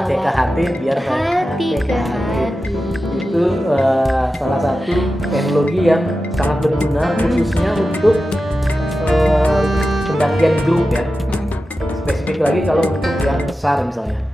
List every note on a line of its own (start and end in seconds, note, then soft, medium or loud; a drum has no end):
0.46 0.99 G3 medium
0.46 1.00 B3 medium
0.46 1.00 D4 medium
0.46 1.00 E4 medium
0.75 claves medium
1.32 claves medium
1.41 1.48 G3 medium
1.41 1.48 B3 medium
1.41 1.48 D4 medium
1.41 1.48 G4 medium
1.50 1.77 G3 medium
1.50 1.77 B3 medium
1.50 1.78 D4 medium
1.50 1.78 G4 medium
1.89 2.09 A2 medium
1.89 2.09 F3 medium
1.89 2.09 G3 medium
1.89 2.09 A#3 medium
1.89 2.09 C#4 medium
1.89 2.09 E4 medium
1.89 claves medium
2.17 2.24 A2 medium
2.17 2.24 F3 medium
2.17 2.24 G3 medium
2.17 2.24 A#3 medium
2.17 2.24 C#4 medium
2.17 2.24 E4 medium
2.26 2.60 A2 medium
2.26 2.60 F3 medium
2.26 2.60 G3 medium
2.26 2.60 A#3 medium
2.26 2.60 C#4 medium
2.26 2.60 E4 medium
2.65 claves medium
2.74 2.94 A2 medium
2.74 2.94 F3 medium
2.74 2.94 G3 medium
2.74 2.94 A#3 medium
2.74 2.94 C#4 medium
2.74 2.94 E4 medium
3.03 3.36 A2 medium
3.03 3.36 F3 medium
3.03 3.36 G3 medium
3.03 3.36 A#3 medium
3.03 3.36 C#4 medium
3.03 3.36 E4 medium
3.22 claves medium
3.49 4.03 G3 medium
3.49 4.03 B3 medium
3.49 4.03 D4 medium
3.49 4.03 E4 medium
3.78 claves medium
4.35 claves medium
4.44 4.51 G3 medium
4.44 4.51 B3 medium
4.44 4.52 D4 medium
4.44 4.52 E4 medium
4.54 4.81 G3 medium
4.54 4.81 B3 medium
4.54 4.81 D4 medium
4.54 4.81 E4 medium
4.92 5.12 G2 medium
4.92 5.12 A3 medium
4.92 5.12 C4 medium
4.92 5.12 D4 medium
4.92 5.12 F4 medium
4.92 claves medium
5.20 5.27 G2 medium
5.20 5.27 A3 medium
5.20 5.27 C4 medium
5.20 5.28 D4 medium
5.20 5.28 F4 medium
5.30 5.63 G2 medium
5.30 5.63 A3 medium
5.30 5.63 C4 medium
5.30 5.63 D4 medium
5.30 5.64 E4 medium
5.68 claves medium
5.77 5.97 G2 medium
5.77 5.97 A3 medium
5.77 5.97 C4 medium
5.77 5.97 D4 medium
5.77 5.98 F4 medium
6.06 6.39 G2 medium
6.06 6.39 A3 medium
6.06 6.39 C4 medium
6.06 6.39 D4 medium
6.06 6.39 F4 medium
6.25 claves medium
6.43 6.96 C2 medium
6.43 6.63 A#3 medium
6.43 6.63 D4 medium
6.43 6.63 E4 medium
6.43 6.64 A4 medium
6.43 high bongo medium
6.43 high conga soft
6.43 maracas medium
6.62 high bongo soft
6.62 high conga soft
6.62 maracas soft
6.71 6.98 A#3 medium
6.71 6.98 D4 medium
6.71 6.98 E4 medium
6.71 6.99 A4 medium
6.81 high bongo medium
6.81 high conga medium
6.81 claves medium
6.81 maracas medium
7.00 7.52 G2 medium
7.00 7.36 C3 medium
7.00 7.36 C4 medium
7.00 high bongo soft
7.00 high conga soft
7.00 maracas soft
7.09 7.23 A#3 medium
7.09 7.23 D4 medium
7.09 7.23 E4 medium
7.09 7.23 A4 medium
7.19 high bongo medium
7.19 high conga soft
7.19 maracas medium
7.28 7.61 A#3 medium
7.28 7.61 D4 medium
7.28 7.61 E4 medium
7.28 7.62 A#4 medium
7.38 high conga soft
7.38 claves medium
7.38 maracas soft
7.56 8.45 F2 medium
7.56 7.96 D3 medium
7.56 7.96 D4 medium
7.56 high bongo medium
7.56 low bongo medium
7.56 high conga soft
7.56 maracas medium
7.75 7.82 A#3 medium
7.75 7.82 D4 medium
7.75 7.82 E4 medium
7.75 7.82 A4 medium
7.75 high bongo soft
7.75 high conga medium
7.75 maracas soft
7.85 7.94 A#3 medium
7.85 7.94 D4 medium
7.85 7.95 E4 medium
7.85 7.95 A#4 medium
7.94 8.32 D#3 medium
7.94 8.32 D#4 medium
7.94 high bongo medium
7.94 high conga soft
7.94 claves medium
7.94 maracas medium
8.03 8.56 A3 medium
8.03 8.56 D4 medium
8.03 8.57 D#4 medium
8.03 8.57 G4 medium
8.13 high bongo soft
8.13 high conga soft
8.13 maracas soft
8.32 8.71 D3 medium
8.32 8.72 D4 medium
8.32 high bongo medium
8.32 high conga loud
8.32 maracas medium
8.50 9.03 C2 medium
8.50 high bongo soft
8.50 high conga soft
8.50 maracas soft
8.69 9.06 D#3 medium
8.69 9.07 D#4 medium
8.69 high bongo medium
8.69 high conga soft
8.69 claves medium
8.69 maracas medium
8.79 9.25 A3 medium
8.79 9.25 D4 medium
8.79 9.25 D#4 medium
8.79 9.26 G4 medium
8.89 high bongo soft
8.89 high conga soft
8.89 maracas soft
9.07 9.95 C2 medium
9.07 9.46 F3 medium
9.07 9.48 F4 medium
9.07 high bongo medium
9.07 low bongo medium
9.07 high conga soft
9.07 maracas medium
9.26 high conga medium
9.26 claves medium
9.26 maracas soft
9.45 10.14 G3 medium
9.45 9.65 A#3 medium
9.45 9.65 D4 medium
9.45 9.65 E4 medium
9.45 10.16 G4 loud
9.45 9.65 A4 medium
9.45 high bongo medium
9.45 maracas medium
9.64 high bongo soft
9.64 high conga soft
9.64 maracas soft
9.73 9.99 A#3 medium
9.73 10.00 D4 medium
9.73 10.00 E4 medium
9.73 10.00 A4 medium
9.83 high bongo medium
9.83 high conga medium
9.83 claves medium
9.83 maracas medium
10.01 10.54 G2 medium
10.01 high bongo soft
10.01 high conga soft
10.01 maracas soft
10.11 10.21 A3 medium
10.11 10.24 A#3 medium
10.11 10.24 D4 medium
10.11 10.24 E4 medium
10.11 10.24 A4 medium
10.11 10.22 A4 medium
10.19 10.95 A#3 medium
10.19 10.96 A#4 medium
10.19 high bongo medium
10.19 high conga soft
10.19 maracas medium
10.30 10.63 A#3 medium
10.30 10.63 D4 medium
10.30 10.63 E4 medium
10.30 10.63 A#4 medium
10.39 high conga soft
10.39 claves medium
10.39 maracas soft
10.58 11.46 C2 medium
10.58 high bongo medium
10.58 low bongo medium
10.58 high conga soft
10.58 maracas medium
10.77 10.83 A#3 medium
10.77 10.83 D4 medium
10.77 10.84 E4 medium
10.77 10.84 A4 loud
10.77 high bongo soft
10.77 high conga medium
10.77 maracas soft
10.86 10.99 A#3 medium
10.86 11.00 D4 medium
10.86 11.00 E4 medium
10.86 11.00 A4 medium
10.95 high bongo medium
10.95 high conga soft
10.95 claves medium
10.95 maracas medium
11.05 11.57 A#3 medium
11.05 11.58 D4 medium
11.05 11.58 E4 medium
11.05 11.58 A4 medium
11.14 high bongo soft
11.14 high conga soft
11.14 maracas soft
11.33 high bongo medium
11.33 high conga medium
11.33 maracas medium
11.52 12.04 E2 medium
11.52 high bongo loud
11.52 high conga soft
11.52 maracas soft
11.70 low bongo medium
11.70 high conga soft
11.70 claves medium
11.70 maracas medium
11.80 12.26 A#3 medium
11.80 12.26 D4 medium
11.80 12.26 E4 medium
11.80 12.27 A4 medium
11.89 low bongo medium
11.89 high conga soft
11.89 maracas soft
12.08 12.96 F2 medium
12.08 low bongo medium
12.08 high conga soft
12.08 maracas medium
12.27 low bongo medium
12.27 high conga medium
12.27 claves medium
12.27 maracas soft
12.46 12.66 A3 medium
12.46 12.66 D4 medium
12.46 12.66 D#4 medium
12.46 12.66 G4 medium
12.46 high bongo medium
12.46 high conga soft
12.46 maracas medium
12.65 high bongo soft
12.65 high conga soft
12.65 maracas soft
12.74 13.00 A3 medium
12.74 13.00 D4 medium
12.74 13.01 D#4 medium
12.74 13.01 G4 medium
12.83 high bongo medium
12.83 high conga medium
12.83 claves medium
12.83 maracas medium
13.02 13.54 F2 medium
13.02 13.37 C3 medium
13.02 13.38 C4 medium
13.02 high bongo soft
13.02 high conga soft
13.02 maracas soft
13.11 13.25 A3 medium
13.11 13.25 D4 medium
13.11 13.25 D#4 medium
13.11 13.25 G4 medium
13.21 high bongo medium
13.21 high conga soft
13.21 maracas medium
13.31 13.54 A3 medium
13.31 13.54 D4 medium
13.31 13.54 D#4 medium
13.31 13.54 F4 medium
13.40 high conga soft
13.40 claves medium
13.40 maracas soft